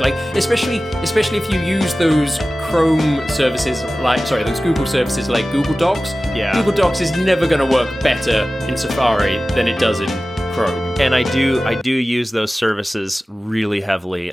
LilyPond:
<<
  \new Staff \with { instrumentName = "Lead electric guitar" } { \time 4/4 \key f \lydian \tempo 4 = 102 c''8 a'4. a'8 c''8 d''8 d''8 | e''2.~ e''8 r8 | r4 d''8 d''8 e''4 e''4 | c''2. d''8 c''8~ |
c''8 g'8 a'4 a'4 b'4 | }
  \new Staff \with { instrumentName = "Grand piano" } { \time 4/4 \key f \lydian <a c' f' c''>8 <a c' f' g'>8 <a c' f' c''>8 <a c' f' a'>8 <a c' f' c''>8 <a c' f' c''>8 <a c' f' c''>8 <a c' f' c''>8 | <a e' f' d''>8 <a e' f' d''>8 <a e' f' c''>8 <a e' f' d''>8 <a e' f' b'>8 <a e' f' d''>8 <a e' f' d''>8 <a e' f' g'>8 | <g d' e' c''>8 <g d' e' c''>8 <g d' e' b'>8 <g d' e' g'>8 <g d' e' c''>8 <g d' e' c''>8 <g d' e' b'>8 <a c' e' b' c''>8~ | <a c' e' b' c''>8 <a c' e' a'>8 <a c' e' c''>8 <a c' e' c''>8 <a c' e' c''>8 <a c' e' c''>8 <a c' e' c''>8 <a c' e' c''>8 |
<a c' f' c''>8 <a c' f' c''>8 <a c' f' c''>8 <a c' f' c''>8 <a c' f' c''>8 <a c' f' b'>8 <a c' f' c''>8 <a c' f' c''>8 | }
  \new Staff \with { instrumentName = "Grand piano" } { \clef bass \time 4/4 \key f \lydian c4. r2 r8 | a,4. r2 r8 | g,4. r2 c8~ | c4 r2. |
c4. r2 r8 | }
  \new Staff \with { instrumentName = "Picked electric bass" } { \clef bass \time 4/4 \key f \lydian f,,8 f,,8 f,,8 f,,8 f,,8 f,,8 f,,8 des,8 | d,8 d,8 d,8 d,8 d,8 d,8 d,8 b,,8 | c,8 c,8 c,8 c,8 c,8 c,8 c,8 c,8~ | c,8 c,8 c,8 c,8 c,8 c,8 c,8 e,,8 |
f,8 f,8 f,8 f,8 f,8 f,8 f,8 fis,,8 | }
  \new DrumStaff \with { instrumentName = "Drums" } \drummode { \time 4/4 <hh bd>8 hh8 <hh sn>8 <hh bd>16 sn16 hh8 <hh bd>8 <hh sn>8 hh8 | <hh bd>8 hh8 <hh sn>8 <hh bd>8 <hh bd>8 hh8 <hh sn>8 <hh bd>8 | <hh bd>8 hh8 <hh sn>8 <hh bd>16 sn16 hh8 <hh bd>8 <hh sn>8 <hh bd>8 | hh8 hh8 <hh sn>8 <hh bd>16 sn16 <hh bd>8 hh8 <hh sn>8 <hh bd>8 |
<hh bd>8 hh8 <hh sn>8 <hh bd>16 sn16 hh8 <hh bd>8 <hh sn>8 hh8 | }
>>